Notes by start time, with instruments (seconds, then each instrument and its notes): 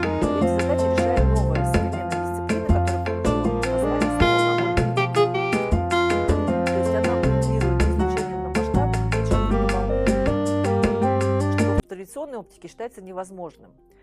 Already playing: upright bass F2
0.02 grand piano G#3 G#4 A#4, tenor saxophone D#4, high conga, high timbale, claves
0.22 upright bass F2, tenor saxophone D4, high conga, low timbale, maracas
0.41 grand piano F3 F4 F5, tenor saxophone C4, high conga, maracas
0.59 high conga, high timbale, claves, maracas
0.78 grand piano A3 A4 C5, high conga, maracas
0.97 grand piano F3 F4 F5, high conga, high timbale, low timbale, claves, maracas
1.16 upright bass C2, grand piano A3 A4 C5, high conga, high timbale, maracas
1.36 high conga, maracas
1.55 grand piano F3 F4 F5, high conga, high timbale
1.74 upright bass F2, high conga, high timbale, low timbale, claves, maracas
1.92 grand piano F3 F4 F5, maracas
2.11 grand piano F3 F4 F5, high conga, high timbale, maracas
2.31 high conga
2.49 grand piano A3 A4 C5, high conga, high timbale, low timbale, claves, maracas
2.69 upright bass F2, grand piano F3 F4 F5, high conga, maracas
2.87 high conga, high timbale, maracas
3.06 grand piano A3 A4 C5, high conga, high timbale, claves
3.25 upright bass A#1, tenor saxophone D4, high conga, low timbale, maracas
3.44 grand piano F3 F4 F5, tenor saxophone A#3, high conga, maracas
3.63 tenor saxophone C4, high conga, high timbale, claves, maracas
3.82 grand piano G#3 G#4 A#4, tenor saxophone D4, high conga
4.01 grand piano F3 F4 F5, high conga, high timbale, low timbale, claves, maracas
4.20 upright bass A#2, grand piano G#3 G#4 A#4, tenor saxophone F4, high conga, high timbale, maracas
4.39 high conga, maracas
4.58 grand piano F3 F4 F5, high conga, high timbale
4.77 upright bass B2, high conga, high timbale, low timbale, claves, maracas
4.96 grand piano F3 F4 F5, tenor saxophone G4, maracas
5.15 grand piano F3 F4 F5, tenor saxophone G#4, high conga, high timbale, maracas
5.34 tenor saxophone G4, high conga
5.52 grand piano G#3 G#4 B4, high conga, high timbale, low timbale, claves, maracas
5.71 upright bass F2, grand piano F3 F4 F5, high conga, maracas
5.91 tenor saxophone F4, high conga, high timbale, maracas
6.10 grand piano G#3 G#4 B4, high conga, high timbale, claves, maracas
6.28 upright bass F2, tenor saxophone D4, high conga, low timbale, maracas
6.47 grand piano F3 F4 F5, tenor saxophone C4, high conga, maracas
6.67 high conga, high timbale, claves, maracas
6.85 grand piano A3 A4 C5, high conga, maracas
7.04 grand piano F3 F4 F5, high conga, high timbale, low timbale, claves, maracas
7.23 upright bass C2, grand piano A3 A4 C5, high timbale, maracas
7.42 high conga, maracas
7.60 grand piano F3 F4 F5, high conga, high timbale, maracas
7.79 upright bass D2, high conga, high timbale, low timbale, claves, maracas
7.98 grand piano F#3 F#4 F#5, high conga, maracas
8.17 grand piano F#3 F#4 F#5, high conga, high timbale, maracas
8.37 high conga
8.55 grand piano A3 A4 C5, high conga, high timbale, low timbale, claves, maracas
8.74 upright bass A1, grand piano F#3 F#4 F#5, high conga, maracas
8.94 high conga, high timbale, maracas
9.12 grand piano A3 A4 C5, high conga, high timbale, claves, maracas
9.31 upright bass G1, tenor saxophone A3, high conga, low timbale, maracas
9.50 grand piano G3 G4 G5, tenor saxophone A#3, high conga, maracas
9.69 high timbale, claves, maracas
9.88 grand piano A#3 A#4 D5, tenor saxophone C4, high conga
10.07 grand piano G3 G4 G5, high conga, high timbale, low timbale, claves, maracas
10.26 upright bass G2, grand piano A#3 A#4 D5, tenor saxophone D4, high conga, high timbale, maracas
10.45 high conga, maracas
10.64 grand piano G3 G4 G5, tenor saxophone A#3, high conga, high timbale, maracas
10.83 upright bass G2, high conga, high timbale, low timbale, claves, maracas
11.01 grand piano G3 G4 G5, tenor saxophone C4, high conga, maracas
11.20 grand piano G3 G4 G5, high conga, high timbale, maracas
11.40 tenor saxophone D4, high conga, maracas
11.58 grand piano A#3 A#4 D5, high conga, high timbale, low timbale, claves, maracas